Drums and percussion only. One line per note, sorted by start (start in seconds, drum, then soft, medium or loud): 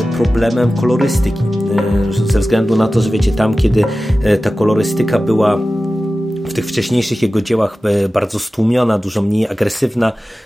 0.12 shaker soft
0.25 kick loud
0.25 shaker soft
0.38 shaker soft
0.50 shaker medium
0.63 mid tom medium
0.63 shaker soft
0.76 shaker soft
0.89 shaker soft
1.01 snare medium
1.01 shaker medium
1.14 kick loud
1.14 shaker soft
1.27 shaker soft
1.40 mid tom medium
1.40 shaker soft
1.53 shaker medium
1.66 shaker soft
1.78 snare medium
1.78 shaker soft
1.91 kick medium
1.91 shaker soft
2.04 shaker medium
2.16 mid tom medium
2.16 shaker soft
2.29 kick loud
2.29 shaker soft
2.42 shaker soft
2.55 shaker medium
2.68 shaker soft
2.81 shaker soft
2.93 mid tom medium
2.93 shaker soft
2.96 mid tom soft
2.99 mid tom soft
3.01 mid tom soft
3.04 mid tom soft
3.04 shaker medium
3.19 kick medium
3.19 shaker soft
3.32 shaker soft
3.45 shaker soft
3.58 kick loud
3.58 shaker medium
3.66 shaker medium
3.70 mid tom medium
3.70 shaker soft
3.75 shaker soft
3.83 snare medium
3.83 shaker soft
3.96 shaker soft
4.09 kick loud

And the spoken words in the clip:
problemem kolorystyki. Ze względu na to, że wiecie, tam kiedy ta kolorystyka była w tych wcześniejszych jego dziełach e, bardzo stłumiona, dużo mniej agresywna,